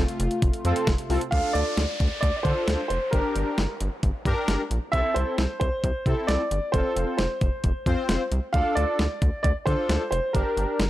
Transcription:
Already playing: analog synth pad C3 A3 F4
0.08 closed hi-hat
0.20 analog synth bass F1, closed hi-hat
0.31 closed hi-hat
0.42 analog synth bass F1, kick, closed hi-hat
0.53 closed hi-hat
0.65 analog synth bass F2, analog polysynth C4 F4 A4, closed hi-hat
0.76 closed hi-hat
0.87 analog synth bass F1, kick, snare, closed hi-hat
0.98 closed hi-hat
1.10 analog synth bass C2, analog polysynth C4 F4 A4, open hi-hat
1.21 closed hi-hat
1.31 analog synth bass D2, analog polysynth D4 F4 A4, grand piano F5, kick, closed hi-hat, downlifter
1.53 analog synth bass D2, grand piano D5, closed hi-hat
1.77 analog synth bass D2, snare, closed hi-hat
2.00 analog synth bass D2, kick, closed hi-hat
2.21 analog synth bass D2, grand piano D5, kick, closed hi-hat
2.37 grand piano D5
2.43 analog synth bass D3, analog polysynth D4 F4 A4, grand piano C5, kick, closed hi-hat
2.68 analog synth bass D2, snare, closed hi-hat
2.88 analog synth bass F1, grand piano C5, closed hi-hat
3.11 analog synth bass G1, analog polysynth D4 G4 A#4, grand piano A#4, kick, closed hi-hat
3.36 analog synth bass G1, closed hi-hat
3.58 analog synth bass G1, snare, closed hi-hat
3.80 analog synth bass G1, closed hi-hat
4.03 analog synth bass G1, kick, closed hi-hat
4.25 analog synth bass G2, analog polysynth D4 G4 A#4, kick, closed hi-hat
4.48 analog synth bass G1, snare, closed hi-hat
4.71 analog synth bass A#1, closed hi-hat
4.92 analog synth bass C2, analog polysynth C4 E4 A4, grand piano E5, kick, closed hi-hat
5.14 analog synth bass C2, grand piano C5, closed hi-hat
5.38 analog synth bass C2, snare, closed hi-hat
5.60 analog synth bass C2, grand piano C5, kick, closed hi-hat
5.84 analog synth bass C2, kick, closed hi-hat
6.06 analog synth bass C3, analog polysynth C4 E4 A4, kick, closed hi-hat
6.27 analog synth bass C2, grand piano D5, snare, closed hi-hat
6.51 analog synth bass G1, closed hi-hat
6.72 analog synth bass F1, analog polysynth C4 F4 A4, grand piano C5, kick, closed hi-hat
6.96 analog synth bass F1, closed hi-hat
7.18 analog synth bass F1, grand piano C5, snare, closed hi-hat
7.41 analog synth bass F1, kick, closed hi-hat
7.64 analog synth bass F1, kick, closed hi-hat
7.86 analog synth bass F2, analog polysynth C4 F4 C5, kick, closed hi-hat
8.09 analog synth bass F1, snare, closed hi-hat
8.32 analog synth bass C2, closed hi-hat
8.53 analog synth bass D2, analog polysynth D4 F4 A4, grand piano F5, kick, closed hi-hat
8.75 analog synth bass D2, grand piano D5, closed hi-hat
8.99 analog synth bass D2, snare, closed hi-hat
9.22 analog synth bass D2, kick, closed hi-hat
9.43 analog synth bass D2, grand piano D5, kick, closed hi-hat
9.66 analog synth bass D3, analog polysynth D4 F4 A4, grand piano C5, kick, closed hi-hat
9.89 analog synth bass D2, snare, closed hi-hat
10.11 analog synth bass F1, grand piano C5, closed hi-hat
10.33 analog synth bass G1, analog polysynth D4 G4 A#4, grand piano A#4, kick, closed hi-hat
10.57 analog synth bass G1, closed hi-hat
10.80 analog synth bass G1, snare, closed hi-hat

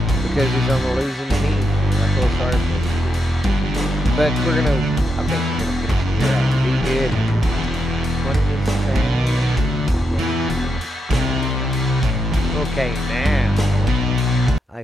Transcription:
0.08 fingered electric bass B0, distorted electric guitar B1, kick, crash
0.39 fingered electric bass B1, distorted electric guitar B2, crash
0.69 fingered electric bass B0, distorted electric guitar B1, crash
1.01 crash
1.30 fingered electric bass G1, distorted electric guitar G2, kick, snare, crash
1.62 crash
1.92 crash
2.22 fingered electric bass E1, distorted electric guitar E2, kick, crash
2.52 fingered electric bass E1, distorted electric guitar E2, kick, crash
2.83 snare, crash
3.14 crash
3.44 fingered electric bass G1, distorted electric guitar G2, kick, crash
3.74 snare, crash
4.06 fingered electric bass B1, distorted electric guitar B2, kick, crash
4.36 crash
4.67 fingered electric bass D2, distorted electric guitar D3, kick, crash
4.97 fingered electric bass E1, distorted electric guitar E2, kick, crash
5.28 fingered electric bass E2, distorted electric guitar E3, snare, crash
5.58 fingered electric bass E1, distorted electric guitar E2, crash
5.89 fingered electric bass F#1, distorted electric guitar F#2, kick, crash
6.20 fingered electric bass C2, distorted electric guitar C3, snare, crash
6.51 crash
6.81 fingered electric bass E1, distorted electric guitar E2, snare
7.12 fingered electric bass A1, distorted electric guitar A2, mid tom
7.28 floor tom
7.43 fingered electric bass E1, distorted electric guitar E2, kick, crash
7.74 crash
8.04 crash
8.34 fingered electric bass G1, distorted electric guitar G2, kick, crash
8.66 snare, crash
8.96 fingered electric bass B1, distorted electric guitar B2, kick, crash
9.27 crash
9.57 fingered electric bass D2, distorted electric guitar D3, kick, crash
9.88 fingered electric bass E1, distorted electric guitar E2, kick, crash
10.18 fingered electric bass E2, distorted electric guitar E3, crash
10.49 fingered electric bass E1, distorted electric guitar E2, crash
10.81 crash
11.11 fingered electric bass C2, distorted electric guitar C3, kick, snare, crash
11.43 crash
11.73 crash
12.03 fingered electric bass A1, distorted electric guitar A2, kick, crash
12.34 fingered electric bass E1, distorted electric guitar E2, kick, crash
12.65 crash
12.95 crash
13.25 fingered electric bass G1, distorted electric guitar G2, kick, crash
13.56 snare, crash
13.86 fingered electric bass B1, distorted electric guitar B2, kick, crash
14.18 crash
14.48 fingered electric bass D2, distorted electric guitar D3, kick, crash

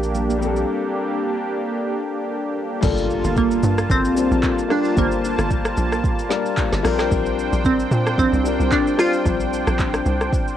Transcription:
Already playing: sub bass A#1, grand piano G3 C4 D4 A#4, analog synth pad A#3 D4 G4
0.03 shaker
0.15 low conga, shaker
0.30 high conga, shaker
0.38 grand piano G3 C4, low conga, shaker
0.43 grand piano D4 A4
0.56 high conga, shaker
2.81 log drum bass G1, grand piano G3 A#3 D4 F4 A4, analog synth pad A#3 F4 A5, kick, crash, impact, shaker
2.97 shaker
3.10 shaker
3.24 log drum bass G1, shaker
3.36 synth pluck A#3, kick, shaker
3.51 shaker
3.63 log drum bass G2, shaker
3.78 cross-stick, shaker
3.90 log drum bass G1, synth pluck C4, kick, shaker
4.04 log drum bass A#1, shaker
4.15 grand piano G3 A#3 D4 F4 C5, shaker
4.31 log drum bass A#1, shaker
4.43 kick, clap, shaker
4.59 shaker
4.68 grand piano G3 A#3 D4 F4 G4, synth pluck D4, cross-stick, open hi-hat, shaker
4.85 shaker
4.95 log drum bass G1, grand piano G3 A#3 D4 F4 C5, synth pluck A#3, kick, shaker
5.12 shaker
5.25 shaker
5.38 log drum bass G1, cross-stick, shaker
5.51 kick, shaker
5.65 cross-stick, shaker
5.77 log drum bass A#1, shaker
5.92 cross-stick, shaker
6.04 kick, shaker
6.19 shaker
6.29 grand piano G3 A#3 D4 F4 A#4, snare, shaker
6.46 shaker
6.57 kick, clap, shaker
6.72 log drum bass G1, snare, shaker
6.83 log drum bass A#1, grand piano G3 C4 D4 F4 A#4, analog synth pad D4 C5 G5, cross-stick, open hi-hat, shaker
6.99 cross-stick, snare, shaker
7.11 log drum bass A#1, kick, shaker
7.26 shaker
7.39 shaker
7.53 log drum bass A#1, shaker
7.65 synth pluck C4, kick, shaker
7.80 shaker
7.91 log drum bass A#2, shaker
8.07 cross-stick, shaker
8.18 log drum bass A#1, synth pluck C4, kick, shaker
8.33 log drum bass C2, shaker
8.43 grand piano G3 C4 D4 F4 A#4, shaker
8.60 log drum bass C2, shaker
8.72 synth pluck D4, kick, clap, shaker
8.87 shaker
8.97 grand piano G3 C4 D4 F4 C5, synth pluck F4, cross-stick, open hi-hat, shaker
9.13 shaker
9.24 log drum bass A#1, grand piano G3 C4 D4 F4 C5, kick, shaker
9.40 shaker
9.53 shaker
9.67 log drum bass A#1, cross-stick, shaker
9.79 kick, clap, shaker
9.94 cross-stick, shaker
10.06 log drum bass C2, shaker
10.21 cross-stick, shaker
10.33 kick, shaker
10.48 shaker

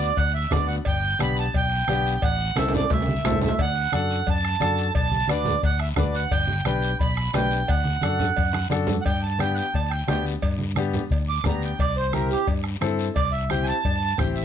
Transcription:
Already playing: fingered electric bass D2, accordion D5
0.17 fingered electric bass D2, accordion F#5, bombo low, cowbell, long guiro
0.34 accordion E5
0.51 fingered electric bass D2, upright piano B3 D4 F#4, accordion D5, bombo low, bombo rim, high conga, low conga, low timbale, short guiro
0.67 accordion F#5, short guiro
0.85 fingered electric bass G1, accordion G5, bombo low, cowbell, long guiro
1.19 fingered electric bass B1, upright piano B3 D4 G4, accordion B5, bombo rim, high conga, short guiro
1.36 accordion A5, short guiro
1.53 fingered electric bass B1, accordion G5, bombo low, cowbell, long guiro
1.88 fingered electric bass B1, upright piano B3 D4 G4, bombo rim, high conga, short guiro
2.07 short guiro
2.16 accordion G5
2.22 fingered electric bass A1, accordion F#5, bombo low, cowbell, long guiro
2.56 fingered electric bass C2, upright piano C4 E4 A4, accordion E5, bombo rim, high conga, high timbale, short guiro
2.68 high timbale
2.74 accordion D5, low conga, short guiro
2.80 high timbale
2.90 fingered electric bass C2, accordion E5, bombo low, cowbell, low timbale, long guiro
3.02 high timbale
3.08 high conga
3.24 fingered electric bass C2, upright piano C4 E4 A4, bombo rim, low timbale, short guiro
3.31 low conga
3.42 accordion E5, low conga, short guiro
3.48 low timbale
3.59 fingered electric bass D2, accordion F#5, bombo low, cowbell, long guiro
3.92 fingered electric bass F#2, upright piano D4 F#4 A4, accordion F#5, bombo rim, high conga, short guiro
4.10 short guiro
4.26 fingered electric bass F#2, accordion A5, bombo low, cowbell, long guiro
4.45 bombo rim
4.60 fingered electric bass F#2, upright piano D4 F#4 A4, bombo rim, high conga, short guiro
4.78 short guiro
4.95 fingered electric bass B1, accordion A5, bombo low, cowbell, long guiro
5.11 high conga
5.28 fingered electric bass D2, upright piano D4 F#4 B4, accordion D5, bombo rim, high conga, short guiro
5.45 low conga, short guiro
5.63 fingered electric bass D2, accordion F#5, bombo low, cowbell, long guiro
5.80 accordion E5, bombo rim
5.96 fingered electric bass D2, upright piano D4 F#4 B4, accordion D5, bombo low, bombo rim, high conga, low conga, short guiro
6.15 accordion F#5, short guiro
6.31 fingered electric bass G1, accordion G5, bombo low, cowbell, long guiro
6.47 high conga
6.65 fingered electric bass B1, upright piano D4 G4 B4, accordion G5, bombo rim, high conga, short guiro
6.82 short guiro
6.99 fingered electric bass B1, accordion B5, bombo low, cowbell, long guiro
7.17 bombo rim
7.33 fingered electric bass B1, upright piano D4 G4 B4, accordion G5, bombo rim, high conga, low timbale, short guiro
7.51 short guiro
7.68 fingered electric bass D2, accordion F#5, bombo low, cowbell, long guiro
7.85 high conga
8.01 fingered electric bass F#2, upright piano D4 F#4 A4, bombo rim, high conga, short guiro
8.19 low conga, short guiro
8.36 fingered electric bass F#2, bombo low, cowbell, long guiro
8.53 bombo rim, high conga
8.70 fingered electric bass F#2, upright piano D4 F#4 A4, bombo rim, high conga, short guiro
8.87 low conga, short guiro
9.01 accordion F#5, long guiro
9.05 fingered electric bass G2, accordion G5, bombo low, cowbell
9.22 accordion A5
9.39 upright piano B3 D4 G4, accordion G5, bombo rim, high conga, short guiro
9.54 accordion F#5 G5, short guiro
9.74 fingered electric bass D2, accordion A5, bombo low, cowbell, long guiro
9.90 accordion G5, bombo rim
10.08 fingered electric bass D2, upright piano B3 D4 G4, accordion G5, bombo rim, high conga, low timbale, short guiro
10.26 short guiro
10.42 fingered electric bass G2, bombo low, cowbell, long guiro
10.58 high conga
10.76 upright piano B3 D4 G4, bombo rim, high conga, short guiro
10.93 low conga, short guiro
11.10 fingered electric bass D2, bombo low, cowbell, long guiro
11.29 accordion D6
11.44 fingered electric bass D2, upright piano B3 D4 G4, accordion A#5, bombo low, bombo rim, high conga, low conga, short guiro
11.62 accordion G5, short guiro
11.79 fingered electric bass C2, accordion D5, bombo low, cowbell, long guiro
11.96 accordion C5
12.13 upright piano C4 E4 G4, accordion A#4, bombo rim, high conga, short guiro
12.31 accordion G4, short guiro
12.47 fingered electric bass G2, bombo low, cowbell, long guiro
12.64 bombo rim
12.81 fingered electric bass G2, upright piano C4 E4 A4, bombo rim, high conga, short guiro
12.99 short guiro
13.15 fingered electric bass C2, accordion D5, bombo low, cowbell, long guiro
13.32 accordion E5
13.50 upright piano C4 E4 G4, accordion G5, bombo rim, high conga, short guiro
13.63 accordion G#5, short guiro
13.68 accordion A5
13.84 fingered electric bass G2, bombo low, cowbell, long guiro
14.18 fingered electric bass A1, upright piano C4 E4 G4, accordion G5, bombo low, bombo rim, high conga, low conga, short guiro
14.36 accordion E5, short guiro

